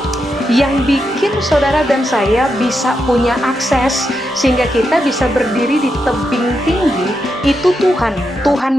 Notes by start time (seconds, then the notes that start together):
0.00 G2 D3 G3, open hi-hat
0.04 kick
0.18 G2 D3 G3
0.23 kick, snare, open hi-hat
0.32 kick
0.39 G2 D3 G3, snare, open hi-hat
0.57 G2 D3 G3, kick, open hi-hat
0.75 G2 D3 G3, kick, open hi-hat
0.95 G2 D3 G3, open hi-hat
1.06 snare
1.12 G2 D3 G3, snare
1.31 G2 D3 G3, floor tom
1.48 C3 G3 C4, kick, splash, crash
1.68 C3 G3 C4, kick, open hi-hat
1.86 C3 G3 C4, snare, open hi-hat
2.07 C3 G3 C4, open hi-hat
2.25 C3 G3 C4, kick, open hi-hat
2.43 C3 G3 C4, open hi-hat
2.53 snare
2.61 C3 G3 C4, snare, open hi-hat
2.80 C3 G3 C4, open hi-hat
2.97 C3 G3 C4, kick, open hi-hat
3.17 C3 G3 C4, kick, open hi-hat
3.34 C3 G3 C4, snare, open hi-hat
3.54 C3 G3 C4, open hi-hat
3.71 C3 G3 C4, kick, open hi-hat
3.90 C3 G3 C4, open hi-hat
4.09 C3 G3 C4, snare, open hi-hat
4.27 C3 G3 C4, open hi-hat
4.43 G2 D3 G3, kick, open hi-hat
4.63 G2 D3 G3, kick, open hi-hat
4.81 G2 D3 G3, snare, open hi-hat
5.01 G2 D3 G3, open hi-hat
5.19 G2 D3 G3, kick, open hi-hat
5.38 G2 D3 G3, open hi-hat
5.56 G2 D3 G3, snare, open hi-hat
5.75 G2 D3 G3, open hi-hat
5.93 G2 D3 G3, kick, open hi-hat
6.12 G2 D3 G3, kick, snare, open hi-hat
6.23 kick
6.32 G2 D3 G3, snare, open hi-hat
6.48 G2 D3 G3, kick, open hi-hat
6.67 G2 D3 G3, kick, open hi-hat
6.86 G2 D3 G3, open hi-hat
6.97 snare
7.05 G2 D3 G3, snare
7.23 G2 D3 G3, snare
7.43 D2, kick, crash
7.80 C3 D5, snare, open hi-hat
7.90 snare
7.99 D2, kick
8.17 F2, kick, open hi-hat
8.36 G2 C5, kick
8.54 D2, snare, open hi-hat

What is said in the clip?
yang bikin saudara dan saya bisa punya akses sehingga kita bisa berdiri di tebing tinggi itu Tuhan. Tuhan